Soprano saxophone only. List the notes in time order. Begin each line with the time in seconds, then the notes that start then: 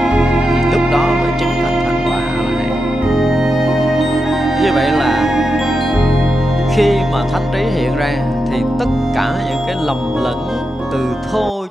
Already playing: G#5
0.43 G5
0.75 F5
2.94 F5
3.02 D#5
4.25 G#5
4.32 G5
4.97 G#5
5.61 G5
5.94 F5
8.84 F5
10.16 C#5
10.48 C5
10.80 C#5
11.12 C5
11.44 A#4